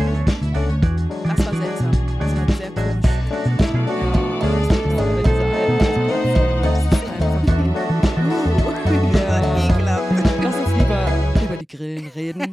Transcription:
Already playing: A3 B3 D4
0.00 D2 D3 A3 C#4 D4 A4 C#5, open hi-hat
0.14 D4 A4 C#5, closed hi-hat
0.27 A3 C#4 D4 D5, kick, snare, closed hi-hat
0.41 D2 B2 E4 E5, muted clean electric guitar stroke, closed hi-hat
0.54 C#2 D3 A3 C#4 D4 F#4 A4 D5 F#5, open hi-hat
0.69 D2 C#4 C#5, muted clean electric guitar stroke, closed hi-hat
0.81 E2 E3 D4 F#4 G#4 D5, kick, closed hi-hat
0.96 G#3 D4, muted clean electric guitar stroke, closed hi-hat
1.10 F#3 G#3 D4, muted clean electric guitar stroke, open hi-hat
1.25 E3 F#4 G#4 D5, closed hi-hat
1.36 G#3 D4, muted fingered electric bass stroke, kick, snare, closed hi-hat
1.51 E3 F#4 G#4 D5, closed hi-hat
1.64 F#3 G#3 D4 F#4 G#4 D5, open hi-hat
1.80 B2, muted clean electric guitar stroke, closed hi-hat
1.93 B1 E3, muted clean electric guitar stroke, kick, closed hi-hat
2.08 muted clean electric guitar stroke, closed hi-hat
2.20 D2 F#3 G#3 D4 F#4 G#4 D5, open hi-hat
2.35 G#3 D4 F#4 G#4 D5, closed hi-hat
2.47 G#3 D4, kick, snare, closed hi-hat
2.63 E3, muted clean electric guitar stroke, closed hi-hat
2.76 A1 F#3 G#3 D4 F#4 G#4 E5, open hi-hat
2.91 muted clean electric guitar stroke, closed hi-hat
3.04 B1 B2 F#3 A3 B3 D4 F#4 A4 D5, kick, crash, cowbell
3.19 C#4 D4, muted clean electric guitar stroke
3.31 A3 C#4 D4 F#4 A4, open hi-hat
3.45 B2 D4 F#4 A4
3.58 C#4 D4 E4, muted fingered electric bass stroke, muted clean electric guitar stroke, kick, snare, closed hi-hat, cowbell
3.73 B2 F#3 D4 F#4 A4
3.87 A3 C#4 D4 F#4 A4, open hi-hat
4.01 B1, muted clean electric guitar stroke
4.14 B2 F#3 F#4, muted clean electric guitar stroke, kick, closed hi-hat, cowbell
4.30 muted clean electric guitar stroke
4.41 D2 A3 C#4 D4 F#4 G#4 A4, open hi-hat, cowbell
4.57 C#4 D4, muted clean electric guitar stroke
4.70 C#4 D4 A4, muted clean electric guitar stroke, kick, snare, closed hi-hat, cowbell
4.84 D2 B2 F#3, muted clean electric guitar stroke
4.98 G#1 A3 C#4 D4 G#4, open hi-hat, cowbell
5.12 A1, muted clean electric guitar stroke
5.24 B1 B2 F#3 C4 D#4 A4 C5 F#5, kick, closed hi-hat, cowbell
5.40 C4 D#4, muted clean electric guitar stroke
5.53 A3 C4 D#4 A4, open hi-hat
5.68 B2 C4 D#4 A4
5.80 C4 D#4, muted clean electric guitar stroke, muted fingered electric bass stroke, kick, snare, closed hi-hat, cowbell
5.95 B2 F#3 C4 D#4 A4
6.08 A3 C4 D#4 A4 C5, open hi-hat
6.24 B2
6.35 B1 B2 F#3, muted clean electric guitar stroke, kick, closed hi-hat, cowbell
6.51 muted clean electric guitar stroke
6.63 D2 A3 C4 D#4 A4, open hi-hat, cowbell
6.79 C4 D#4, muted clean electric guitar stroke
6.91 C4 D#4, muted clean electric guitar stroke, kick, snare, closed hi-hat, cowbell
7.07 B2 F#3, muted clean electric guitar stroke
7.19 D#2 A3 C4 D#4, open hi-hat, cowbell
7.35 muted clean electric guitar stroke
7.47 E2 E3 B3 D4 F#4 A4 E5, kick, closed hi-hat, cowbell
7.62 D4 F#4, muted clean electric guitar stroke
7.75 A3 D4 F#4 A4, open hi-hat
7.89 E3 D4 F#4 A4
8.02 D4 F#4, muted clean electric guitar stroke, muted fingered electric bass stroke, kick, snare, closed hi-hat, cowbell
8.17 E3 D4 F#4 A4
8.30 A3 D4 F#4 A4, open hi-hat
8.45 E2, muted clean electric guitar stroke
8.58 E3, muted clean electric guitar stroke, kick, closed hi-hat, cowbell
8.73 muted clean electric guitar stroke
8.85 F#2 A3 D4 F#4 A4, open hi-hat, cowbell
9.01 D4 F#4, muted clean electric guitar stroke
9.13 D4 F#4, muted clean electric guitar stroke, kick, snare, closed hi-hat, cowbell
9.28 F#2 E3, muted clean electric guitar stroke
9.41 D2 A3 D4 F#4, open hi-hat, cowbell
9.56 E2, muted clean electric guitar stroke
9.69 F#2 F#3 B3 E4 G#4 B4 C#5 G#5, kick, closed hi-hat, cowbell
9.84 E4 G#4, muted clean electric guitar stroke
9.96 B3 E4 G#4, open hi-hat
10.11 F#3 B3 E4 G#4
10.24 E4 G#4, muted clean electric guitar stroke, muted fingered electric bass stroke, kick, snare, closed hi-hat, cowbell
10.39 F#3 B3 E4 G#4
10.51 B3 E4 G#4, open hi-hat
10.66 F#2, muted clean electric guitar stroke
10.79 B1 F#3, muted clean electric guitar stroke, kick, closed hi-hat, cowbell
10.94 muted clean electric guitar stroke
11.06 C#2 B3 E4 G#4, open hi-hat, cowbell
11.22 E4 G#4, muted clean electric guitar stroke
11.35 E4 G#4, muted clean electric guitar stroke, kick, snare, cowbell
11.49 F#3, muted clean electric guitar stroke

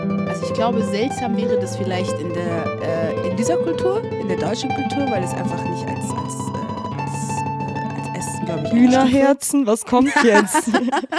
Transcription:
Already playing: E3
0.02 G3
0.10 D5
0.18 D5
0.26 D5
0.42 C5
0.50 C5
0.58 C5
0.66 G3
0.73 C5
0.80 C5
0.87 C5
1.02 G5
1.10 G5
1.17 G5
1.26 G3
1.34 B4
1.42 B4
1.49 B4
1.56 A2
1.64 C5
1.71 C5
1.78 C5
1.86 A3
1.93 C5
2.00 C5
2.08 C5
2.23 C5
2.30 C5
2.37 C5
2.45 A3
2.51 D5
2.58 D5
2.66 D5
2.80 C5
2.88 C5
2.96 C5
3.02 A3
3.09 C5
3.17 C5
3.24 C5
3.31 C3
3.38 B4
3.46 B4
3.53 B4
3.60 A3
3.67 B4
3.73 B4
3.80 B4
3.96 A4
4.03 A4
4.11 A4
4.20 A3
4.29 A4
4.38 A4
4.46 A4
4.62 G5
4.70 G5
4.78 G5
4.85 A3
4.92 G5
5.00 G5
5.07 G5
5.15 C3
5.22 A5
5.30 A5
5.36 A5
5.44 A3
5.51 A5
5.58 A5
5.65 A5
5.81 A5
5.88 A5
5.96 A5
6.03 A3
6.10 B5
6.18 B5
6.25 B5
6.40 B5
6.47 B5
6.54 B5
6.62 A3
6.69 B5
6.77 B5
6.84 B5
6.91 C#3
6.99 A5
7.07 A5
7.14 A5
7.22 A3
7.29 A5
7.37 A5
7.46 A5
7.60 A5
7.68 A5
7.75 A5
7.84 A3
7.90 A5
7.98 A5
8.05 A5
8.20 A5
8.27 A5
8.34 A5
8.41 A3
8.49 E5
8.57 E5
8.65 E5
8.71 D3
8.79 F#5
8.87 F#5
8.94 F#5
9.02 A3

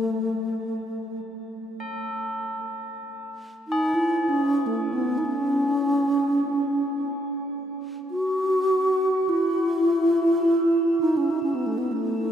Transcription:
Already playing: A3
1.80 A4
3.68 D#4
3.72 G#4
3.95 E4
4.29 C#4
4.66 A3
4.93 B3
5.18 D#4
5.25 C#4
8.11 F#4
9.29 E4
11.01 D#4
11.17 C#4
11.31 D#4
11.43 C#4
11.55 B3
11.66 A3
11.78 B3
11.92 A3

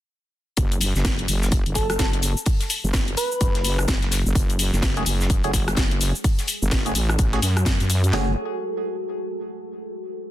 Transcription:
0.57 F#1 F#4 G#4 A4, kick, closed hi-hat, shaker
0.72 closed hi-hat, shaker
0.81 closed hi-hat, open hi-hat, shaker
0.95 F#1, snare, shaker
1.05 kick, snare, closed hi-hat, shaker
1.19 closed hi-hat
1.28 F#1, closed hi-hat, open hi-hat, shaker
1.42 snare, shaker
1.52 kick, closed hi-hat, shaker
1.66 F#1, closed hi-hat
1.75 A4, kick, closed hi-hat, open hi-hat, shaker
1.90 A4, cross-stick, closed hi-hat, shaker
1.99 F#1 A4, kick, snare, closed hi-hat, shaker
2.13 closed hi-hat
2.22 closed hi-hat, open hi-hat, shaker
2.37 shaker
2.46 kick, closed hi-hat, open hi-hat, shaker
2.60 snare, closed hi-hat, shaker
2.70 closed hi-hat, open hi-hat, shaker
2.84 F#1, shaker
2.93 kick, snare, closed hi-hat, shaker
3.08 closed hi-hat
3.17 B4, closed hi-hat, open hi-hat, shaker
3.32 shaker
3.41 F#1, kick, closed hi-hat, shaker
3.55 snare, closed hi-hat
3.65 closed hi-hat, open hi-hat, shaker
3.79 cross-stick, closed hi-hat, shaker
3.88 F#1, kick, snare, closed hi-hat, shaker
4.02 snare, closed hi-hat
4.11 snare, closed hi-hat, open hi-hat, shaker
4.26 F#1, shaker
4.35 F#1, kick, closed hi-hat, shaker
4.50 closed hi-hat, shaker
4.59 closed hi-hat, open hi-hat, shaker
4.73 F#1, snare, shaker
4.82 kick, snare, closed hi-hat, shaker
4.97 A3 C#4 F#4 G#4, closed hi-hat
5.06 F#1, closed hi-hat, open hi-hat, shaker
5.21 snare, shaker
5.30 kick, closed hi-hat, shaker
5.43 F#1 A3 C#4 F#4 G#4, closed hi-hat
5.54 kick, closed hi-hat, open hi-hat, shaker
5.68 cross-stick, closed hi-hat, shaker
5.77 F#1, kick, snare, closed hi-hat, shaker
5.91 closed hi-hat
6.01 closed hi-hat, open hi-hat, shaker
6.15 shaker
6.24 kick, closed hi-hat, open hi-hat, shaker
6.38 snare, closed hi-hat, shaker
6.47 closed hi-hat, open hi-hat, shaker
6.62 F#1, shaker
6.71 kick, snare, closed hi-hat, shaker
6.86 A3 C#4 F#4 G#4, closed hi-hat, shaker
6.95 A1, closed hi-hat, open hi-hat, shaker
7.09 cross-stick, shaker
7.18 kick, closed hi-hat, shaker
7.33 A3 C#4 F#4 G#4, snare, closed hi-hat
7.42 F#2, closed hi-hat, open hi-hat, shaker
7.57 cross-stick, closed hi-hat, shaker
7.65 kick, snare, closed hi-hat, shaker
7.80 F#2, snare, closed hi-hat, shaker
7.90 closed hi-hat, open hi-hat, shaker
8.04 closed hi-hat, shaker
8.13 F#1 A3 C#4 F#4 G#4, snare, clap

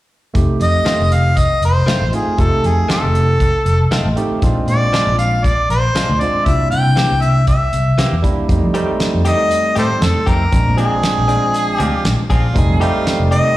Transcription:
0.34 F1 A3 C4 D#4 G4, kick, closed hi-hat
0.60 F2 D#5, closed hi-hat
0.85 D#3 A3 C4 F4, snare, closed hi-hat
1.00 F1
1.12 F5, closed hi-hat
1.37 D#5, kick, closed hi-hat
1.62 F1 C5, closed hi-hat
1.86 D#3 A3 C4 F4, snare, closed hi-hat
2.01 A1
2.12 A3 C4 D#4 F4 G#4, closed hi-hat
2.27 muted fingered electric bass stroke
2.38 F1 A3 C4 D#4 G4 A4, kick, closed hi-hat
2.64 F2 G#4, closed hi-hat
2.89 D#3 A3 C4 F4 A4, snare, closed hi-hat
3.03 F1
3.15 closed hi-hat
3.40 kick, closed hi-hat
3.66 F1, closed hi-hat
3.91 D#3 A3 C4 F4 D#5, snare, closed hi-hat
4.05 A1
4.16 A3 C4 D#4 G4 G5, closed hi-hat
4.31 muted fingered electric bass stroke
4.42 A#1 G#3 C4 D4 F4, kick, closed hi-hat
4.67 A#2 D5, closed hi-hat
4.93 F3 G#3 D4 F4, snare, closed hi-hat
5.07 A#1
5.19 F5, closed hi-hat
5.44 D5, kick, closed hi-hat
5.70 A#1 C5, closed hi-hat
5.95 F3 G#3 D4 F4, snare, closed hi-hat
6.09 D2
6.20 G#3 C4 D4 F4 D5, closed hi-hat
6.35 muted fingered electric bass stroke
6.46 C2 G3 A#3 D4 E4 E5, kick, closed hi-hat
6.71 C3 G5, closed hi-hat
6.96 E3 A#3 C4 G4, snare, closed hi-hat
7.11 C2
7.22 E5, closed hi-hat
7.47 E5, kick, closed hi-hat
7.73 C2, closed hi-hat
7.98 E3 A#3 C4 G4, snare, closed hi-hat
8.12 E2
8.22 G3 A#3 D4 E4, kick, closed hi-hat
8.38 muted fingered electric bass stroke
8.49 F2 G3 A3 C4 D#4, kick, closed hi-hat
8.63 F3
8.74 D#3 G3 A3 C4 D#4 G4, closed hi-hat
9.00 snare, closed hi-hat
9.14 F2
9.25 D#3 G3 A3 C4 D#4 G4 D#5, closed hi-hat
9.51 closed hi-hat
9.75 A2 D#3 A3 C4 G4 A4 C5, closed hi-hat
10.02 F2 A4, snare, closed hi-hat
10.26 F2 D#3 A3 C4 G4 A#4, kick, closed hi-hat
10.52 A#1 F3 G#3 C4 D4, kick, closed hi-hat
10.67 A#2
10.76 F3 G#3 C4 D4 G#4, closed hi-hat
11.03 snare, closed hi-hat
11.18 A#1
11.27 F3 G#3 C4 D4 G#4, closed hi-hat
11.54 G#4, closed hi-hat
11.74 G4
11.79 D2 F3 C4 D4 F4 G#4, closed hi-hat
12.05 A#1, snare, closed hi-hat
12.30 A#1 F3 C4 D4 F4 G#4, kick, closed hi-hat
12.54 F1 G3 A3 C4 D#4 G#4, kick, closed hi-hat
12.69 F2
12.80 D#3 G3 A3 C4 D#4 F4 G4, closed hi-hat
13.07 snare, closed hi-hat
13.20 F1
13.31 D#3 G3 A3 C4 D#4 G4 D#5, closed hi-hat

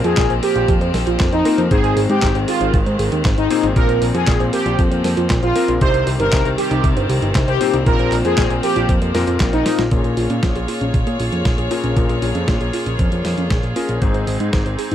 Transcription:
Already playing: A#2 F3 A#3 C4 F4 A#4
0.04 F2 F4 G#4, closed hi-hat
0.17 A#1, kick, snare, clap, closed hi-hat
0.30 A#1 C5, closed hi-hat
0.43 G4 A#4, open hi-hat
0.56 A#1 F4, closed hi-hat
0.68 F2, kick, closed hi-hat
0.81 F2 C5, closed hi-hat
0.94 A#1 A#4, snare, open hi-hat
1.07 A#1 F4, closed hi-hat
1.20 F2, kick, snare, clap, closed hi-hat
1.32 F2 D#4 C5, closed hi-hat
1.45 A#3 C4 F4 A#4, open hi-hat
1.58 F2 F4, closed hi-hat
1.71 G#1 G#2 D#3 G#3 C4 D#4 G#4 C5, kick, closed hi-hat
1.84 G#1 C5, closed hi-hat
1.97 G#1 G#4, open hi-hat
2.10 G#2 D#4 G4, closed hi-hat
2.22 G#1, kick, snare, clap, closed hi-hat
2.35 G#1 C5, closed hi-hat
2.48 F4 G#4, open hi-hat
2.61 G#1 D#4, closed hi-hat
2.74 G#1, kick, closed hi-hat
2.86 G#2 C5, closed hi-hat
2.99 G#1 G#4, open hi-hat
3.12 D#2 D#4, closed hi-hat
3.25 G#1, kick, snare, clap, closed hi-hat
3.38 G#1 D#4 C5, closed hi-hat
3.50 A#2 C4 D#4 G#4 C5, open hi-hat
3.63 G#1 D#4, closed hi-hat
3.76 A#1 A#2 F3 A#3 C4 F4 A#4, kick, closed hi-hat
3.89 A#1 C5, closed hi-hat
4.02 A#1 A#4, open hi-hat
4.15 F2 F4 G#4, closed hi-hat
4.27 A#1, kick, snare, clap, closed hi-hat
4.40 A#1 C5, closed hi-hat
4.53 G4 A#4, open hi-hat
4.66 A#1 F4, closed hi-hat
4.79 F2, kick, closed hi-hat
4.91 F2 C5, closed hi-hat
5.04 F2 A#4, snare, open hi-hat
5.17 F2 F4, closed hi-hat
5.30 A#1, kick, snare, clap, closed hi-hat
5.43 A#1 F4 C5, closed hi-hat
5.56 A#3 C4 F4 A#4, open hi-hat
5.68 A#1 F4, closed hi-hat
5.81 C2 C3 D#3 G3 C4 D#4 G4 C5, kick, closed hi-hat
5.94 C2 C5, closed hi-hat
6.07 C2 G4, open hi-hat
6.20 G1 D#4 A#4, closed hi-hat
6.33 C2, kick, snare, clap, closed hi-hat
6.45 C2 C5, closed hi-hat
6.58 G4, open hi-hat
6.71 C2 D#4, closed hi-hat
6.84 C2, kick, closed hi-hat
6.97 G1 C5, closed hi-hat
7.09 C2 G4, open hi-hat
7.22 G1 D#4, closed hi-hat
7.35 C2, kick, snare, clap, closed hi-hat
7.48 C2 G4 C5, closed hi-hat
7.61 A#2 C4 D#4 G4 C5, open hi-hat
7.74 C2 D#4, closed hi-hat
7.86 A#1 A#2 F3 A#3 C4 F4 A#4, kick, closed hi-hat
7.99 A#1 C5, closed hi-hat
8.12 A#1 A#4, clap, open hi-hat
8.25 F2 F4 G#4, closed hi-hat
8.38 A#1, kick, snare, clap, closed hi-hat
8.50 A#1 C5, closed hi-hat
8.63 G4 A#4, open hi-hat
8.76 A#1 F4, closed hi-hat
8.89 F2, kick, closed hi-hat
9.02 F2 C5, closed hi-hat
9.15 F2 A#2 A#3 C4 F4 A#4, snare, open hi-hat
9.27 F2 F4, closed hi-hat
9.40 A#1, kick, snare, clap, closed hi-hat
9.53 A#1 D#4 C5, closed hi-hat
9.66 A#2 A#3 C4 F4 A#4, snare, open hi-hat
9.79 A#1 F4, snare, closed hi-hat
9.91 A#1 A#2 A#3 C#4 F4 G#4 A#4 C#5, kick, closed hi-hat
10.04 A#1 G#4, closed hi-hat
10.17 A#1 F4, open hi-hat
10.30 A#2 C#4, closed hi-hat
10.43 A#1, kick, snare, closed hi-hat
10.56 A#1 G#4, closed hi-hat
10.68 F4, open hi-hat
10.81 A#1 C#4, closed hi-hat
10.94 A#1, kick, closed hi-hat
11.07 A#2 G#4, closed hi-hat
11.20 A#1 F4, open hi-hat
11.32 F2 C#4, closed hi-hat
11.45 A#1, kick, snare, closed hi-hat
11.58 A#1 G#4, closed hi-hat
11.71 A#2 C#4 F4 G#4 A#4, open hi-hat
11.84 A#1 C#4, closed hi-hat
11.97 A#1 A#2 C#4 F4 G#4 A#4, kick, closed hi-hat
12.09 A#1 G#4, closed hi-hat
12.22 A#1 F4, open hi-hat
12.35 F2 C#4, closed hi-hat
12.48 A#1, kick, snare, closed hi-hat
12.61 A#1 G#4, closed hi-hat
12.73 F4, open hi-hat
12.86 A#1 C#4, closed hi-hat
12.99 F2, kick, closed hi-hat
13.12 F2 G#4, closed hi-hat
13.25 F2 F4, snare, open hi-hat
13.38 F2 C#4, closed hi-hat
13.50 A#1, kick, snare, closed hi-hat
13.63 A#1 G#4, closed hi-hat
13.76 C#4 F4 G#4 A#4, open hi-hat
13.89 A#1 C#4, closed hi-hat
14.02 G#1 G#2 C4 D#4 G#4 C5, kick, closed hi-hat
14.14 G#1 C5, closed hi-hat
14.27 G#1 G#4, open hi-hat
14.40 G#2 D#4, closed hi-hat
14.53 G#1, kick, snare, closed hi-hat
14.66 G#1 C5, closed hi-hat
14.79 G#4, open hi-hat

